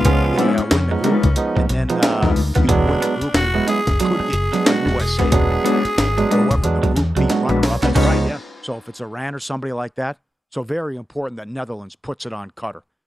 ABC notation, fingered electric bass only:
X:1
M:4/4
L:1/16
Q:"Swing 16ths" 1/4=91
K:Dbmix
V:1 name="Fingered electric bass" clef=bass
D,,2 z2 F,,2 z D,, z2 C,, z2 _F,, =D,, E,, | =E,,,2 z2 E,,,2 z ^F,,, z2 F,,, z2 E,,, E,,, _E,,, | =E,,,2 z2 ^G,,,2 z E,,, =E,, z E,, D,, z B,,, =B,,, =C,, | D,,2 z12 z2 |]